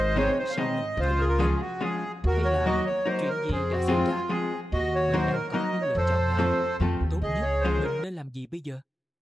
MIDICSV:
0, 0, Header, 1, 4, 480
1, 0, Start_track
1, 0, Tempo, 416378
1, 1126, Time_signature, 3, 2, 24, 8
1, 9267, End_track
2, 0, Start_track
2, 0, Title_t, "Accordion"
2, 0, Program_c, 0, 21
2, 0, Note_on_c, 0, 72, 89
2, 0, Note_on_c, 0, 75, 99
2, 197, Note_off_c, 0, 75, 0
2, 201, Note_on_c, 0, 73, 118
2, 364, Note_off_c, 0, 72, 0
2, 436, Note_off_c, 0, 73, 0
2, 448, Note_on_c, 0, 72, 101
2, 577, Note_on_c, 0, 77, 78
2, 592, Note_off_c, 0, 72, 0
2, 652, Note_off_c, 0, 77, 0
2, 662, Note_on_c, 0, 75, 96
2, 1136, Note_on_c, 0, 65, 69
2, 1147, Note_off_c, 0, 75, 0
2, 1155, Note_on_c, 0, 72, 99
2, 1382, Note_on_c, 0, 70, 102
2, 1391, Note_off_c, 0, 72, 0
2, 1405, Note_on_c, 0, 68, 73
2, 1437, Note_off_c, 0, 70, 0
2, 1476, Note_off_c, 0, 68, 0
2, 1484, Note_on_c, 0, 70, 90
2, 1605, Note_on_c, 0, 68, 96
2, 1610, Note_off_c, 0, 70, 0
2, 1777, Note_off_c, 0, 68, 0
2, 1795, Note_on_c, 0, 68, 56
2, 1815, Note_off_c, 0, 65, 0
2, 1849, Note_on_c, 0, 66, 79
2, 1856, Note_off_c, 0, 68, 0
2, 2100, Note_off_c, 0, 66, 0
2, 2105, Note_on_c, 0, 68, 89
2, 2444, Note_off_c, 0, 68, 0
2, 2607, Note_on_c, 0, 66, 72
2, 2623, Note_on_c, 0, 70, 98
2, 2826, Note_on_c, 0, 73, 96
2, 2859, Note_off_c, 0, 70, 0
2, 3051, Note_off_c, 0, 73, 0
2, 3073, Note_on_c, 0, 75, 113
2, 3281, Note_off_c, 0, 66, 0
2, 3301, Note_on_c, 0, 73, 89
2, 3324, Note_off_c, 0, 75, 0
2, 3544, Note_on_c, 0, 72, 89
2, 3551, Note_off_c, 0, 73, 0
2, 3792, Note_on_c, 0, 70, 98
2, 3797, Note_off_c, 0, 72, 0
2, 4035, Note_off_c, 0, 70, 0
2, 4055, Note_on_c, 0, 68, 87
2, 4057, Note_on_c, 0, 60, 70
2, 4279, Note_on_c, 0, 66, 94
2, 4291, Note_off_c, 0, 68, 0
2, 4495, Note_on_c, 0, 65, 105
2, 4517, Note_off_c, 0, 66, 0
2, 4716, Note_off_c, 0, 60, 0
2, 4968, Note_on_c, 0, 68, 90
2, 4989, Note_off_c, 0, 65, 0
2, 5305, Note_off_c, 0, 68, 0
2, 5453, Note_on_c, 0, 75, 102
2, 5455, Note_on_c, 0, 66, 88
2, 5703, Note_off_c, 0, 75, 0
2, 5711, Note_on_c, 0, 73, 97
2, 5904, Note_on_c, 0, 72, 97
2, 5945, Note_off_c, 0, 73, 0
2, 6125, Note_off_c, 0, 66, 0
2, 6147, Note_on_c, 0, 70, 90
2, 6165, Note_off_c, 0, 72, 0
2, 6384, Note_on_c, 0, 75, 92
2, 6399, Note_off_c, 0, 70, 0
2, 6704, Note_on_c, 0, 73, 91
2, 6721, Note_off_c, 0, 75, 0
2, 6877, Note_on_c, 0, 69, 78
2, 6878, Note_off_c, 0, 73, 0
2, 6890, Note_on_c, 0, 72, 92
2, 7796, Note_off_c, 0, 69, 0
2, 7802, Note_off_c, 0, 72, 0
2, 8331, Note_on_c, 0, 75, 90
2, 8340, Note_on_c, 0, 68, 77
2, 8552, Note_on_c, 0, 73, 91
2, 8582, Note_off_c, 0, 75, 0
2, 8771, Note_on_c, 0, 72, 91
2, 8807, Note_off_c, 0, 73, 0
2, 9015, Note_off_c, 0, 68, 0
2, 9039, Note_on_c, 0, 70, 90
2, 9043, Note_off_c, 0, 72, 0
2, 9267, Note_off_c, 0, 70, 0
2, 9267, End_track
3, 0, Start_track
3, 0, Title_t, "Hollow-body jazz guitar"
3, 0, Program_c, 1, 26
3, 181, Note_on_c, 1, 51, 82
3, 189, Note_on_c, 1, 56, 70
3, 190, Note_on_c, 1, 60, 72
3, 196, Note_on_c, 1, 63, 72
3, 205, Note_on_c, 1, 68, 78
3, 422, Note_off_c, 1, 51, 0
3, 422, Note_off_c, 1, 60, 0
3, 422, Note_off_c, 1, 63, 0
3, 423, Note_off_c, 1, 56, 0
3, 423, Note_off_c, 1, 68, 0
3, 662, Note_on_c, 1, 51, 63
3, 665, Note_on_c, 1, 56, 60
3, 666, Note_on_c, 1, 60, 59
3, 669, Note_on_c, 1, 68, 54
3, 673, Note_on_c, 1, 63, 49
3, 898, Note_off_c, 1, 68, 0
3, 899, Note_off_c, 1, 60, 0
3, 900, Note_off_c, 1, 51, 0
3, 901, Note_off_c, 1, 56, 0
3, 901, Note_off_c, 1, 63, 0
3, 1603, Note_on_c, 1, 56, 70
3, 1610, Note_on_c, 1, 53, 80
3, 1612, Note_on_c, 1, 65, 57
3, 1614, Note_on_c, 1, 68, 73
3, 1620, Note_on_c, 1, 61, 59
3, 1855, Note_off_c, 1, 56, 0
3, 1855, Note_off_c, 1, 68, 0
3, 1857, Note_off_c, 1, 65, 0
3, 1858, Note_off_c, 1, 53, 0
3, 1860, Note_off_c, 1, 61, 0
3, 2082, Note_on_c, 1, 56, 60
3, 2084, Note_on_c, 1, 61, 60
3, 2090, Note_on_c, 1, 53, 63
3, 2096, Note_on_c, 1, 65, 52
3, 2101, Note_on_c, 1, 68, 65
3, 2338, Note_off_c, 1, 61, 0
3, 2339, Note_off_c, 1, 65, 0
3, 2339, Note_off_c, 1, 68, 0
3, 2340, Note_off_c, 1, 56, 0
3, 2341, Note_off_c, 1, 53, 0
3, 3065, Note_on_c, 1, 54, 76
3, 3069, Note_on_c, 1, 63, 62
3, 3074, Note_on_c, 1, 58, 69
3, 3076, Note_on_c, 1, 66, 73
3, 3078, Note_on_c, 1, 70, 75
3, 3313, Note_off_c, 1, 70, 0
3, 3314, Note_off_c, 1, 54, 0
3, 3315, Note_off_c, 1, 63, 0
3, 3315, Note_off_c, 1, 66, 0
3, 3317, Note_off_c, 1, 58, 0
3, 3522, Note_on_c, 1, 63, 57
3, 3532, Note_on_c, 1, 66, 55
3, 3535, Note_on_c, 1, 54, 60
3, 3539, Note_on_c, 1, 70, 62
3, 3542, Note_on_c, 1, 58, 52
3, 3781, Note_off_c, 1, 63, 0
3, 3782, Note_off_c, 1, 70, 0
3, 3783, Note_off_c, 1, 66, 0
3, 3786, Note_off_c, 1, 54, 0
3, 3786, Note_off_c, 1, 58, 0
3, 4474, Note_on_c, 1, 60, 75
3, 4478, Note_on_c, 1, 65, 66
3, 4482, Note_on_c, 1, 53, 76
3, 4487, Note_on_c, 1, 56, 68
3, 4488, Note_on_c, 1, 68, 76
3, 4733, Note_off_c, 1, 65, 0
3, 4734, Note_off_c, 1, 60, 0
3, 4735, Note_off_c, 1, 68, 0
3, 4736, Note_off_c, 1, 53, 0
3, 4736, Note_off_c, 1, 56, 0
3, 4949, Note_on_c, 1, 56, 61
3, 4954, Note_on_c, 1, 53, 61
3, 4957, Note_on_c, 1, 60, 52
3, 4960, Note_on_c, 1, 65, 59
3, 4971, Note_on_c, 1, 68, 65
3, 5206, Note_off_c, 1, 56, 0
3, 5206, Note_off_c, 1, 60, 0
3, 5208, Note_off_c, 1, 65, 0
3, 5209, Note_off_c, 1, 53, 0
3, 5210, Note_off_c, 1, 68, 0
3, 5922, Note_on_c, 1, 54, 81
3, 5922, Note_on_c, 1, 63, 75
3, 5925, Note_on_c, 1, 58, 61
3, 5927, Note_on_c, 1, 66, 68
3, 5934, Note_on_c, 1, 70, 83
3, 6165, Note_off_c, 1, 58, 0
3, 6167, Note_off_c, 1, 54, 0
3, 6168, Note_off_c, 1, 63, 0
3, 6168, Note_off_c, 1, 66, 0
3, 6169, Note_off_c, 1, 70, 0
3, 6383, Note_on_c, 1, 63, 64
3, 6387, Note_on_c, 1, 54, 69
3, 6390, Note_on_c, 1, 58, 61
3, 6397, Note_on_c, 1, 66, 50
3, 6402, Note_on_c, 1, 70, 71
3, 6635, Note_off_c, 1, 63, 0
3, 6638, Note_off_c, 1, 58, 0
3, 6639, Note_off_c, 1, 54, 0
3, 6639, Note_off_c, 1, 66, 0
3, 6639, Note_off_c, 1, 70, 0
3, 7360, Note_on_c, 1, 53, 82
3, 7363, Note_on_c, 1, 60, 70
3, 7366, Note_on_c, 1, 57, 63
3, 7370, Note_on_c, 1, 65, 59
3, 7371, Note_on_c, 1, 69, 86
3, 7606, Note_off_c, 1, 57, 0
3, 7607, Note_off_c, 1, 53, 0
3, 7609, Note_off_c, 1, 60, 0
3, 7609, Note_off_c, 1, 65, 0
3, 7611, Note_off_c, 1, 69, 0
3, 7846, Note_on_c, 1, 53, 78
3, 7854, Note_on_c, 1, 57, 73
3, 7857, Note_on_c, 1, 60, 62
3, 7862, Note_on_c, 1, 65, 58
3, 7866, Note_on_c, 1, 69, 76
3, 8093, Note_off_c, 1, 53, 0
3, 8093, Note_off_c, 1, 65, 0
3, 8093, Note_off_c, 1, 69, 0
3, 8094, Note_off_c, 1, 57, 0
3, 8095, Note_off_c, 1, 60, 0
3, 8812, Note_on_c, 1, 53, 69
3, 8817, Note_on_c, 1, 61, 77
3, 8820, Note_on_c, 1, 65, 61
3, 8825, Note_on_c, 1, 56, 72
3, 8825, Note_on_c, 1, 68, 69
3, 9056, Note_off_c, 1, 53, 0
3, 9057, Note_off_c, 1, 65, 0
3, 9059, Note_off_c, 1, 61, 0
3, 9060, Note_off_c, 1, 68, 0
3, 9062, Note_off_c, 1, 56, 0
3, 9267, End_track
4, 0, Start_track
4, 0, Title_t, "Upright bass"
4, 0, Program_c, 2, 32
4, 0, Note_on_c, 2, 32, 95
4, 311, Note_off_c, 2, 32, 0
4, 1119, Note_on_c, 2, 37, 100
4, 1752, Note_off_c, 2, 37, 0
4, 2580, Note_on_c, 2, 39, 104
4, 3210, Note_off_c, 2, 39, 0
4, 4022, Note_on_c, 2, 41, 93
4, 4642, Note_off_c, 2, 41, 0
4, 5443, Note_on_c, 2, 39, 98
4, 6064, Note_off_c, 2, 39, 0
4, 6857, Note_on_c, 2, 41, 96
4, 7491, Note_off_c, 2, 41, 0
4, 7835, Note_on_c, 2, 41, 88
4, 8059, Note_off_c, 2, 41, 0
4, 8076, Note_on_c, 2, 39, 72
4, 8296, Note_off_c, 2, 39, 0
4, 8318, Note_on_c, 2, 37, 88
4, 8948, Note_off_c, 2, 37, 0
4, 9267, End_track
0, 0, End_of_file